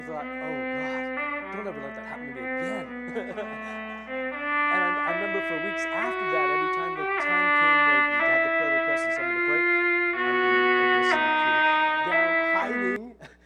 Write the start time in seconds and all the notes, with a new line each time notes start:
Already playing: B3
0.20 C4
1.16 D4
1.43 G3
1.68 A3
2.15 B3
2.38 C4
2.87 B3
3.35 A3
4.09 C4
4.34 D4
5.07 E4
6.03 F#4
6.98 G4
7.20 D4
8.20 E4
9.19 F4
10.16 B3 F#4
11.12 D#4
12.11 E4
12.61 B3